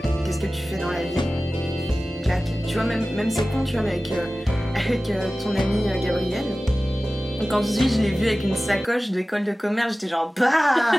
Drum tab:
RD |xxxxxxxxxxxx|xxxxxxxxxxxx|
SD |---o----oo-o|---o-----o-o|
BD |o----oo-----|o-----o-----|